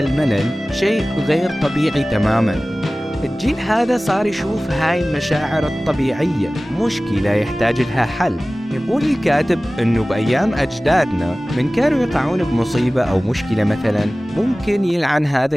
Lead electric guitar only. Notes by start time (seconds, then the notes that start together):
0.06 E5
0.70 D5
1.00 E5
1.31 F5
1.49 G5
1.63 E5
1.95 D5
2.25 C5
2.54 A#4
4.71 C5
5.15 D5
5.34 E5
5.94 D4
6.55 E4
7.16 F4
8.38 A3
9.33 A#3
9.65 C4
10.86 D4
11.48 E4
12.10 F4
12.39 E4
12.73 D4
13.06 C4
13.38 C4
13.83 A#3
13.98 A3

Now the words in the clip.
الملل شيء غير طبيعي تماما. الجيل هذا صار يشوف هاي المشاعر الطبيعية مشكلة يحتاج لها حل. يقول الكاتب إنه بأيام أجدادنا من كانوا يقعون بمصيبة أو مشكلة مثلا ممكن يلعن هذا